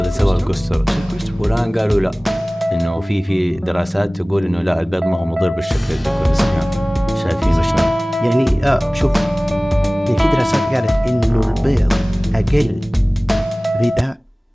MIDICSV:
0, 0, Header, 1, 6, 480
1, 0, Start_track
1, 0, Tempo, 689655
1, 133, Time_signature, 4, 2, 24, 8
1, 9747, End_track
2, 0, Start_track
2, 0, Title_t, "Tenor saxophone"
2, 0, Program_c, 0, 66
2, 4212, Note_on_c, 0, 61, 87
2, 4665, Note_off_c, 0, 61, 0
2, 4699, Note_on_c, 0, 61, 78
2, 5148, Note_off_c, 0, 61, 0
2, 5161, Note_on_c, 0, 64, 89
2, 5859, Note_off_c, 0, 64, 0
2, 6133, Note_on_c, 0, 62, 87
2, 6585, Note_off_c, 0, 62, 0
2, 6617, Note_on_c, 0, 62, 91
2, 7067, Note_off_c, 0, 62, 0
2, 7095, Note_on_c, 0, 64, 95
2, 7458, Note_off_c, 0, 64, 0
2, 9747, End_track
3, 0, Start_track
3, 0, Title_t, "Tine electric piano"
3, 0, Program_c, 1, 4
3, 0, Control_c, 1, 64, 127
3, 0, Note_on_c, 1, 43, 87
3, 0, Note_on_c, 1, 52, 76
3, 0, Note_on_c, 1, 54, 87
3, 0, Note_on_c, 1, 76, 88
3, 129, Note_off_c, 1, 52, 0
3, 129, Note_off_c, 1, 54, 0
3, 131, Note_off_c, 1, 43, 0
3, 133, Note_off_c, 1, 76, 0
3, 133, Note_on_c, 1, 45, 93
3, 140, Control_c, 1, 64, 0
3, 283, Control_c, 1, 64, 127
3, 369, Note_on_c, 1, 52, 78
3, 614, Note_on_c, 1, 54, 90
3, 842, Note_off_c, 1, 45, 0
3, 850, Note_on_c, 1, 45, 81
3, 1079, Note_off_c, 1, 45, 0
3, 1087, Note_on_c, 1, 45, 84
3, 1581, Note_on_c, 1, 76, 87
3, 1811, Note_off_c, 1, 76, 0
3, 1819, Note_on_c, 1, 76, 86
3, 2050, Note_off_c, 1, 45, 0
3, 2051, Note_off_c, 1, 52, 0
3, 2054, Note_off_c, 1, 54, 0
3, 2056, Note_off_c, 1, 76, 0
3, 2062, Control_c, 1, 64, 0
3, 2063, Note_on_c, 1, 43, 89
3, 2185, Control_c, 1, 64, 127
3, 2286, Note_on_c, 1, 52, 77
3, 2523, Note_on_c, 1, 54, 84
3, 2758, Note_off_c, 1, 43, 0
3, 2767, Note_on_c, 1, 43, 78
3, 3000, Note_off_c, 1, 43, 0
3, 3008, Note_on_c, 1, 43, 88
3, 3492, Note_on_c, 1, 76, 93
3, 3724, Note_off_c, 1, 76, 0
3, 3732, Note_on_c, 1, 76, 88
3, 3968, Note_off_c, 1, 54, 0
3, 3969, Note_off_c, 1, 52, 0
3, 3970, Note_off_c, 1, 43, 0
3, 3973, Note_off_c, 1, 76, 0
3, 3973, Note_on_c, 1, 45, 89
3, 3981, Control_c, 1, 64, 0
3, 4110, Control_c, 1, 64, 127
3, 4208, Note_on_c, 1, 52, 81
3, 4454, Note_on_c, 1, 54, 91
3, 4680, Note_off_c, 1, 45, 0
3, 4689, Note_on_c, 1, 45, 77
3, 4918, Note_off_c, 1, 45, 0
3, 4926, Note_on_c, 1, 45, 87
3, 5420, Note_on_c, 1, 76, 90
3, 5650, Note_off_c, 1, 76, 0
3, 5659, Note_on_c, 1, 76, 88
3, 5890, Note_off_c, 1, 45, 0
3, 5890, Note_off_c, 1, 52, 0
3, 5894, Note_off_c, 1, 54, 0
3, 5896, Note_off_c, 1, 76, 0
3, 5902, Control_c, 1, 64, 0
3, 5903, Note_on_c, 1, 43, 90
3, 6026, Control_c, 1, 64, 127
3, 6126, Note_on_c, 1, 52, 79
3, 6364, Note_on_c, 1, 54, 85
3, 6597, Note_off_c, 1, 43, 0
3, 6605, Note_on_c, 1, 43, 79
3, 6839, Note_off_c, 1, 43, 0
3, 6847, Note_on_c, 1, 43, 90
3, 7332, Note_on_c, 1, 76, 100
3, 7564, Note_off_c, 1, 76, 0
3, 7572, Note_on_c, 1, 76, 90
3, 7808, Note_off_c, 1, 54, 0
3, 7809, Note_off_c, 1, 52, 0
3, 7810, Note_off_c, 1, 43, 0
3, 7812, Note_off_c, 1, 76, 0
3, 7813, Note_on_c, 1, 45, 93
3, 7821, Control_c, 1, 64, 0
3, 7950, Control_c, 1, 64, 127
3, 8048, Note_on_c, 1, 52, 80
3, 8295, Note_on_c, 1, 54, 92
3, 8522, Note_off_c, 1, 45, 0
3, 8530, Note_on_c, 1, 45, 80
3, 8760, Note_off_c, 1, 45, 0
3, 8768, Note_on_c, 1, 45, 88
3, 9262, Note_on_c, 1, 76, 88
3, 9491, Note_off_c, 1, 76, 0
3, 9499, Note_on_c, 1, 76, 86
3, 9730, Note_off_c, 1, 45, 0
3, 9730, Note_off_c, 1, 52, 0
3, 9734, Note_off_c, 1, 54, 0
3, 9736, Note_off_c, 1, 76, 0
3, 9742, Control_c, 1, 64, 0
3, 9747, End_track
4, 0, Start_track
4, 0, Title_t, "Upright bass"
4, 0, Program_c, 2, 32
4, 0, Note_on_c, 2, 28, 92
4, 86, Note_off_c, 2, 28, 0
4, 137, Note_on_c, 2, 30, 98
4, 974, Note_off_c, 2, 30, 0
4, 1007, Note_on_c, 2, 33, 84
4, 1077, Note_off_c, 2, 33, 0
4, 1326, Note_on_c, 2, 30, 92
4, 1633, Note_off_c, 2, 30, 0
4, 3976, Note_on_c, 2, 30, 101
4, 4814, Note_off_c, 2, 30, 0
4, 4846, Note_on_c, 2, 33, 88
4, 4917, Note_off_c, 2, 33, 0
4, 5166, Note_on_c, 2, 30, 97
4, 5472, Note_off_c, 2, 30, 0
4, 5896, Note_on_c, 2, 28, 107
4, 6734, Note_off_c, 2, 28, 0
4, 6765, Note_on_c, 2, 31, 90
4, 6836, Note_off_c, 2, 31, 0
4, 7086, Note_on_c, 2, 31, 96
4, 7277, Note_off_c, 2, 31, 0
4, 7581, Note_on_c, 2, 28, 95
4, 7766, Note_off_c, 2, 28, 0
4, 7816, Note_on_c, 2, 30, 108
4, 8654, Note_off_c, 2, 30, 0
4, 8686, Note_on_c, 2, 33, 86
4, 8757, Note_off_c, 2, 33, 0
4, 9007, Note_on_c, 2, 30, 94
4, 9313, Note_off_c, 2, 30, 0
4, 9747, End_track
5, 0, Start_track
5, 0, Title_t, "Muted upright bass strokes"
5, 1245, Note_on_c, 9, 29, 48
5, 1315, Note_off_c, 9, 29, 0
5, 5085, Note_on_c, 9, 29, 49
5, 5154, Note_off_c, 9, 29, 0
5, 7006, Note_on_c, 9, 29, 50
5, 7075, Note_off_c, 9, 29, 0
5, 8928, Note_on_c, 9, 29, 51
5, 8997, Note_off_c, 9, 29, 0
5, 9747, End_track
6, 0, Start_track
6, 0, Title_t, "Drums"
6, 29, Note_on_c, 9, 42, 56
6, 99, Note_off_c, 9, 42, 0
6, 134, Note_on_c, 9, 36, 107
6, 134, Note_on_c, 9, 42, 101
6, 203, Note_off_c, 9, 36, 0
6, 204, Note_off_c, 9, 42, 0
6, 273, Note_on_c, 9, 42, 53
6, 342, Note_off_c, 9, 42, 0
6, 370, Note_on_c, 9, 42, 74
6, 440, Note_off_c, 9, 42, 0
6, 512, Note_on_c, 9, 36, 95
6, 513, Note_on_c, 9, 42, 47
6, 582, Note_off_c, 9, 36, 0
6, 582, Note_off_c, 9, 42, 0
6, 610, Note_on_c, 9, 39, 87
6, 611, Note_on_c, 9, 38, 114
6, 617, Note_on_c, 9, 42, 92
6, 679, Note_off_c, 9, 39, 0
6, 680, Note_off_c, 9, 38, 0
6, 687, Note_off_c, 9, 42, 0
6, 765, Note_on_c, 9, 42, 52
6, 835, Note_off_c, 9, 42, 0
6, 840, Note_on_c, 9, 42, 82
6, 909, Note_off_c, 9, 42, 0
6, 1002, Note_on_c, 9, 42, 54
6, 1004, Note_on_c, 9, 36, 83
6, 1071, Note_off_c, 9, 42, 0
6, 1073, Note_off_c, 9, 36, 0
6, 1092, Note_on_c, 9, 42, 100
6, 1162, Note_off_c, 9, 42, 0
6, 1246, Note_on_c, 9, 42, 52
6, 1316, Note_off_c, 9, 42, 0
6, 1323, Note_on_c, 9, 36, 88
6, 1331, Note_on_c, 9, 42, 77
6, 1393, Note_off_c, 9, 36, 0
6, 1400, Note_off_c, 9, 42, 0
6, 1479, Note_on_c, 9, 42, 56
6, 1549, Note_off_c, 9, 42, 0
6, 1573, Note_on_c, 9, 39, 88
6, 1574, Note_on_c, 9, 38, 105
6, 1579, Note_on_c, 9, 42, 93
6, 1643, Note_off_c, 9, 39, 0
6, 1644, Note_off_c, 9, 38, 0
6, 1648, Note_off_c, 9, 42, 0
6, 1725, Note_on_c, 9, 42, 54
6, 1795, Note_off_c, 9, 42, 0
6, 1816, Note_on_c, 9, 42, 70
6, 1886, Note_off_c, 9, 42, 0
6, 1948, Note_on_c, 9, 42, 56
6, 2018, Note_off_c, 9, 42, 0
6, 3972, Note_on_c, 9, 49, 100
6, 3973, Note_on_c, 9, 36, 111
6, 3973, Note_on_c, 9, 42, 101
6, 4042, Note_off_c, 9, 42, 0
6, 4042, Note_off_c, 9, 49, 0
6, 4043, Note_off_c, 9, 36, 0
6, 4111, Note_on_c, 9, 42, 58
6, 4181, Note_off_c, 9, 42, 0
6, 4208, Note_on_c, 9, 42, 77
6, 4278, Note_off_c, 9, 42, 0
6, 4351, Note_on_c, 9, 42, 48
6, 4352, Note_on_c, 9, 36, 106
6, 4421, Note_off_c, 9, 36, 0
6, 4421, Note_off_c, 9, 42, 0
6, 4448, Note_on_c, 9, 39, 90
6, 4449, Note_on_c, 9, 38, 112
6, 4455, Note_on_c, 9, 42, 95
6, 4518, Note_off_c, 9, 39, 0
6, 4519, Note_off_c, 9, 38, 0
6, 4525, Note_off_c, 9, 42, 0
6, 4604, Note_on_c, 9, 42, 53
6, 4673, Note_off_c, 9, 42, 0
6, 4678, Note_on_c, 9, 42, 86
6, 4748, Note_off_c, 9, 42, 0
6, 4840, Note_on_c, 9, 42, 56
6, 4843, Note_on_c, 9, 36, 84
6, 4910, Note_off_c, 9, 42, 0
6, 4913, Note_off_c, 9, 36, 0
6, 4931, Note_on_c, 9, 42, 99
6, 5001, Note_off_c, 9, 42, 0
6, 5085, Note_on_c, 9, 42, 55
6, 5154, Note_off_c, 9, 42, 0
6, 5163, Note_on_c, 9, 36, 92
6, 5170, Note_on_c, 9, 42, 81
6, 5233, Note_off_c, 9, 36, 0
6, 5240, Note_off_c, 9, 42, 0
6, 5319, Note_on_c, 9, 42, 55
6, 5388, Note_off_c, 9, 42, 0
6, 5413, Note_on_c, 9, 39, 89
6, 5414, Note_on_c, 9, 38, 110
6, 5418, Note_on_c, 9, 42, 96
6, 5483, Note_off_c, 9, 39, 0
6, 5484, Note_off_c, 9, 38, 0
6, 5488, Note_off_c, 9, 42, 0
6, 5565, Note_on_c, 9, 42, 56
6, 5635, Note_off_c, 9, 42, 0
6, 5656, Note_on_c, 9, 42, 75
6, 5726, Note_off_c, 9, 42, 0
6, 5788, Note_on_c, 9, 42, 56
6, 5858, Note_off_c, 9, 42, 0
6, 5894, Note_on_c, 9, 36, 109
6, 5894, Note_on_c, 9, 42, 105
6, 5963, Note_off_c, 9, 36, 0
6, 5964, Note_off_c, 9, 42, 0
6, 6033, Note_on_c, 9, 42, 55
6, 6102, Note_off_c, 9, 42, 0
6, 6129, Note_on_c, 9, 42, 77
6, 6199, Note_off_c, 9, 42, 0
6, 6271, Note_on_c, 9, 42, 48
6, 6272, Note_on_c, 9, 36, 102
6, 6341, Note_off_c, 9, 36, 0
6, 6341, Note_off_c, 9, 42, 0
6, 6369, Note_on_c, 9, 39, 87
6, 6370, Note_on_c, 9, 38, 109
6, 6376, Note_on_c, 9, 42, 97
6, 6438, Note_off_c, 9, 39, 0
6, 6439, Note_off_c, 9, 38, 0
6, 6445, Note_off_c, 9, 42, 0
6, 6523, Note_on_c, 9, 42, 53
6, 6593, Note_off_c, 9, 42, 0
6, 6598, Note_on_c, 9, 42, 84
6, 6667, Note_off_c, 9, 42, 0
6, 6759, Note_on_c, 9, 42, 55
6, 6763, Note_on_c, 9, 36, 86
6, 6828, Note_off_c, 9, 42, 0
6, 6832, Note_off_c, 9, 36, 0
6, 6850, Note_on_c, 9, 42, 100
6, 6920, Note_off_c, 9, 42, 0
6, 7005, Note_on_c, 9, 42, 54
6, 7075, Note_off_c, 9, 42, 0
6, 7083, Note_on_c, 9, 36, 93
6, 7090, Note_on_c, 9, 42, 79
6, 7153, Note_off_c, 9, 36, 0
6, 7160, Note_off_c, 9, 42, 0
6, 7239, Note_on_c, 9, 42, 58
6, 7309, Note_off_c, 9, 42, 0
6, 7333, Note_on_c, 9, 39, 87
6, 7334, Note_on_c, 9, 38, 110
6, 7338, Note_on_c, 9, 42, 97
6, 7402, Note_off_c, 9, 39, 0
6, 7403, Note_off_c, 9, 38, 0
6, 7408, Note_off_c, 9, 42, 0
6, 7485, Note_on_c, 9, 42, 57
6, 7554, Note_off_c, 9, 42, 0
6, 7576, Note_on_c, 9, 38, 39
6, 7576, Note_on_c, 9, 42, 74
6, 7578, Note_on_c, 9, 36, 95
6, 7645, Note_off_c, 9, 38, 0
6, 7646, Note_off_c, 9, 42, 0
6, 7648, Note_off_c, 9, 36, 0
6, 7708, Note_on_c, 9, 42, 57
6, 7777, Note_off_c, 9, 42, 0
6, 7813, Note_on_c, 9, 36, 109
6, 7813, Note_on_c, 9, 42, 105
6, 7882, Note_off_c, 9, 42, 0
6, 7883, Note_off_c, 9, 36, 0
6, 7952, Note_on_c, 9, 42, 57
6, 8021, Note_off_c, 9, 42, 0
6, 8049, Note_on_c, 9, 42, 78
6, 8118, Note_off_c, 9, 42, 0
6, 8192, Note_on_c, 9, 36, 100
6, 8192, Note_on_c, 9, 42, 50
6, 8262, Note_off_c, 9, 36, 0
6, 8262, Note_off_c, 9, 42, 0
6, 8288, Note_on_c, 9, 39, 91
6, 8289, Note_on_c, 9, 38, 113
6, 8295, Note_on_c, 9, 42, 98
6, 8358, Note_off_c, 9, 39, 0
6, 8359, Note_off_c, 9, 38, 0
6, 8365, Note_off_c, 9, 42, 0
6, 8444, Note_on_c, 9, 42, 52
6, 8513, Note_off_c, 9, 42, 0
6, 8518, Note_on_c, 9, 42, 82
6, 8587, Note_off_c, 9, 42, 0
6, 8680, Note_on_c, 9, 42, 55
6, 8684, Note_on_c, 9, 36, 86
6, 8750, Note_off_c, 9, 42, 0
6, 8753, Note_off_c, 9, 36, 0
6, 8771, Note_on_c, 9, 42, 100
6, 8841, Note_off_c, 9, 42, 0
6, 8926, Note_on_c, 9, 42, 53
6, 8996, Note_off_c, 9, 42, 0
6, 9004, Note_on_c, 9, 36, 87
6, 9011, Note_on_c, 9, 42, 82
6, 9074, Note_off_c, 9, 36, 0
6, 9081, Note_off_c, 9, 42, 0
6, 9160, Note_on_c, 9, 42, 56
6, 9229, Note_off_c, 9, 42, 0
6, 9253, Note_on_c, 9, 39, 85
6, 9254, Note_on_c, 9, 38, 110
6, 9259, Note_on_c, 9, 42, 96
6, 9323, Note_off_c, 9, 39, 0
6, 9324, Note_off_c, 9, 38, 0
6, 9328, Note_off_c, 9, 42, 0
6, 9406, Note_on_c, 9, 42, 56
6, 9475, Note_off_c, 9, 42, 0
6, 9496, Note_on_c, 9, 42, 73
6, 9566, Note_off_c, 9, 42, 0
6, 9629, Note_on_c, 9, 42, 58
6, 9699, Note_off_c, 9, 42, 0
6, 9747, End_track
0, 0, End_of_file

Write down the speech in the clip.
هذا سبب الكوليسترول. شو الكوليسترول؟ والآن قالوا لا. إنه في في دراسات تقول إنه لا البيض ما هو مضر بالشكل اللي كنا صحيح. شايفينه صحيح. يعني آه شوف يعني في دراسات قالت إنه البيض أقل غذاء